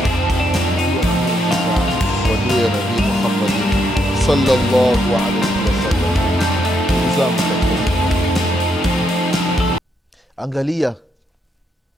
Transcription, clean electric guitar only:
\new Staff \with { instrumentName = "Clean electric guitar" } { \time 4/4 \key f \mixolydian \tempo 4 = 123 c'8. d'8. ees'4 r8 f'8. f'16~ | f'8 ees'8 f'4 f'4 d'4 | d'4 bes2 c'8. c'16 | bes8 a8 g8 a2~ a8~ |
a2. r8 a'8 | }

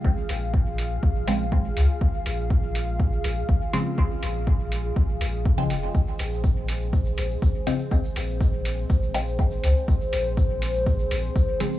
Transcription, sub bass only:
\new Staff \with { instrumentName = "Sub bass" } { \clef bass \time 4/4 \key bes \minor \tempo 4 = 122 bes,,8 bes,,4. bes,,4. des,8 | bes,,8 bes,,2 bes,,8 bes,,8 r8 | bes,,8 bes,,4. bes,,8 bes,,4 f,,8 | bes,,8 bes,,2 bes,,8 bes,,8 r8 |
bes,,8 bes,,4. bes,,4. des,8 | bes,,8 bes,,2 bes,,8 bes,,8 r8 | }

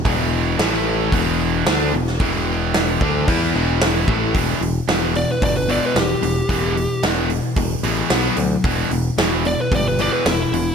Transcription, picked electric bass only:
\new Staff \with { instrumentName = "Picked electric bass" } { \clef bass \time 4/4 \key e \minor \tempo 4 = 112 e,,4 a,,4 e,,4 d,8 e,,8 | e,,4. d,8 e,8 e,,4 a,,8 | e,,8 e,,8 e,,4 g,,4 e,,8 e,,8 | e,,4 e,,4 e,,8 a,,8 b,,8 d,8 |
e,,8 e,,8 e,,4 g,,4 e,,8 e,,8 | }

